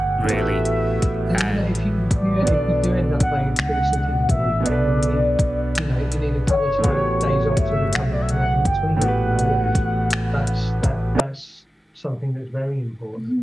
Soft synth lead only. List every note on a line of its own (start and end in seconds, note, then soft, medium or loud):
0.00 0.31 F#5 medium
0.33 1.72 E5 medium
2.14 3.18 D5 medium
3.23 3.37 F#5 medium
3.59 4.26 F#5 loud
4.31 4.68 E5 medium
4.67 6.12 D5 medium
6.50 7.54 C#5 medium
7.58 7.96 E5 medium
7.94 8.05 F#5 medium
8.04 8.14 E5 medium
8.13 8.23 D5 medium
8.21 8.30 E5 medium
8.30 8.64 F#5 loud
8.67 8.94 G5 medium
8.96 9.05 G5 medium
9.03 10.85 F#5 loud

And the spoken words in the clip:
really. And you know, Uh, if you, if you if you do end up playing at three cities in a weekend, then you need, you know, you need a couple of time days off to recover from that in between. You know, that, Mm. that's that that's something that's very important.